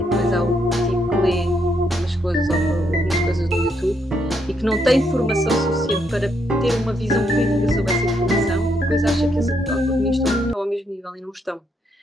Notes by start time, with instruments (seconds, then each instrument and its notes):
Already playing: tonewheel organ F4
0.11 tonewheel organ A#1, hollow-body jazz guitar G#3 D4 G4, open hi-hat
0.71 snare, closed hi-hat
1.11 tonewheel organ A1, hollow-body jazz guitar G#3 D4 G4
1.31 tonewheel organ F1, open hi-hat
1.90 snare, closed hi-hat
2.34 tonewheel organ D4
2.50 tonewheel organ F1 D#4, hollow-body jazz guitar D#3 A3 D4, open hi-hat
2.94 tonewheel organ E4
3.10 tonewheel organ F4, snare, closed hi-hat
3.50 tonewheel organ A4, open hi-hat
3.70 tonewheel organ C2, open hi-hat
4.11 hollow-body jazz guitar D#3 A3 D4
4.30 snare, closed hi-hat
4.71 tonewheel organ E4, open hi-hat
4.88 tonewheel organ D#2 F4, open hi-hat
5.29 tonewheel organ G4
5.47 hollow-body jazz guitar D#3 C#4 G4 C5, tonewheel organ A#4, snare, closed hi-hat
5.89 tonewheel organ E2 C#5, open hi-hat
6.09 tonewheel organ A#1, open hi-hat
6.50 hollow-body jazz guitar D#3 C#4 G4 C5
6.69 snare, closed hi-hat
7.10 hollow-body jazz guitar G#3 D4 G4, tonewheel organ C#4, open hi-hat
7.28 tonewheel organ A#1 D4, open hi-hat
7.69 tonewheel organ E4, kick
7.87 tonewheel organ F4, snare, closed hi-hat
8.07 snare
8.28 hollow-body jazz guitar G#3 D4 G4, tonewheel organ E4, snare, open hi-hat
8.47 tonewheel organ F1, open hi-hat
8.82 tonewheel organ C#4
8.91 tonewheel organ D4
9.07 snare, closed hi-hat
9.39 tonewheel organ A#3
9.48 tonewheel organ C#4
9.66 tonewheel organ C2 C4, open hi-hat
10.25 snare, closed hi-hat
10.30 tonewheel organ A#3